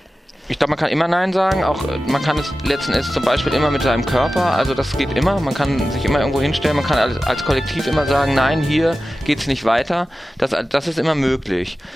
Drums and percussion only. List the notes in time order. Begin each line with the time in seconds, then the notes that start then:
1.51 kick, closed hi-hat
1.80 closed hi-hat
2.09 snare, closed hi-hat
2.37 kick, closed hi-hat
2.66 kick, closed hi-hat
2.94 kick, closed hi-hat
3.09 snare
3.23 snare, closed hi-hat
3.37 kick
3.52 closed hi-hat
3.80 closed hi-hat
4.08 closed hi-hat
4.36 snare, closed hi-hat
4.52 snare
4.65 kick, closed hi-hat
4.94 kick, closed hi-hat
5.22 kick, closed hi-hat
5.37 snare
5.51 snare, closed hi-hat
5.65 kick
5.79 kick, open hi-hat
6.08 kick, closed hi-hat
6.36 closed hi-hat
6.64 snare, closed hi-hat
6.80 snare
6.93 kick, closed hi-hat
7.22 kick, closed hi-hat
7.51 kick, closed hi-hat
7.65 snare
7.79 snare, closed hi-hat
7.93 kick
8.08 open hi-hat
8.36 closed hi-hat
8.63 closed hi-hat
8.92 snare, closed hi-hat
9.21 kick, open hi-hat
9.36 snare
9.50 kick, closed hi-hat
9.78 kick, closed hi-hat
10.07 snare, closed hi-hat
10.21 kick
10.35 kick, snare, open hi-hat